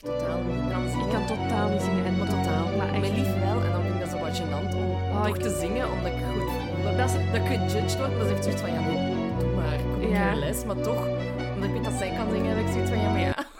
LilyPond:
<<
  \new Staff \with { instrumentName = "Violin section" } { \time 6/8 \key b \minor \tempo 4. = 90 d''4 e''8 fis''8 b''8 a''16 g''16 | fis''4 e''8 fis''4. | d''4 e''8 f''8 d''8 e''8 | fis''2~ fis''8 r8 |
d''4 e''8 fis''8 b''8 a''16 g''16 | fis''4 e''8 fis''4. | d''4 e''8 fis''4 cis''8 | b'2~ b'8 r8 |
d''4 e''8 fis''8 b''8 a''16 g''16 | fis''8 d''8 e''8 fis''4. | }
  \new Staff \with { instrumentName = "Violin section" } { \time 6/8 \key b \minor <d' b'>8 <fis' d''>8 <d' b'>8 <fis' d''>8 <d' b'>8 <fis' d''>8 | <e' ais'>8 <fis' cis''>8 <e' ais'>8 <fis' cis''>8 <e' ais'>8 <fis' cis''>8 | <g' d''>8 <b' g''>8 <g' d''>8 <g' d''>8 <b' f''>8 <g' d''>8 | <fis' d''>8 <b' fis''>8 <fis' d''>8 cis''8 <ais' fis''>8 cis''8 |
d''8 <b' fis''>8 d''8 <b' fis''>8 d''8 <b' fis''>8 | <fis' cis''>8 <ais' e''>8 <fis' cis''>8 <ais' e''>8 <fis' cis''>8 <ais' e''>8 | <b' d''>8 <b' d''>8 <b' d''>8 <e' ais'>8 <fis' cis''>8 <e' ais'>8 | <d' b'>8 <fis' d''>8 <d' b'>8 <fis' d''>8 <d' b'>8 <fis' d''>8 |
<d' b'>8 <fis' d''>8 <d' b'>8 <fis' d''>8 <d' b'>8 <fis' d''>8 | <e' ais'>8 <fis' cis''>8 <e' ais'>8 <fis' cis''>8 <e' ais'>8 <fis' cis''>8 | }
  \new Staff \with { instrumentName = "Viola section" } { \time 6/8 \key b \minor <d d'>8 <fis b>8 <d d'>8 <fis b>8 <d d'>8 <fis b>8 | <fis cis'>8 <e ais>8 <fis cis'>8 <e ais>8 <fis cis'>8 <e ais>8 | <g b>8 <d d'>8 <g b>8 <f d'>8 <d b>8 <f d'>8 | <d d'>8 <fis b>8 <d d'>8 <ais fis'>8 <fis cis'>8 <ais fis'>8 |
<d fis'>8 <fis d'>8 <d fis'>8 <fis d'>8 <d fis'>8 <fis d'>8 | <e e'>8 <fis fis'>8 <e e'>8 <fis fis'>8 <e e'>8 <fis fis'>8 | <g d'>8 <b g'>8 <g d'>8 <ais e'>8 <cis' fis'>8 <ais e'>8 | <fis d'>8 b8 <fis d'>8 b8 <fis d'>8 b8 |
<fis d'>8 b8 <fis d'>8 b8 <fis d'>8 b8 | <ais e'>8 <cis' fis'>8 <ais e'>8 <cis' fis'>8 <ais e'>8 <cis' fis'>8 | }
  \new Staff \with { instrumentName = "Cello section" } { \clef bass \time 6/8 \key b \minor b,2. | fis,2. | g,2. | fis,2~ fis,8 r8 |
b,2. | fis,2. | g,4. fis,4. | b,4. fis8 d8 b,8 |
b,2. | fis,2. | }
  \new Staff \with { instrumentName = "Double bass section" } { \clef bass \time 6/8 \key b \minor b,,2. | fis,,2. | g,,2. | fis,,2~ fis,,8 r8 |
b,,2. | fis,,2. | g,,4. fis,,4. | b,,2~ b,,8 r8 |
b,,2. | fis,,2. | }
>>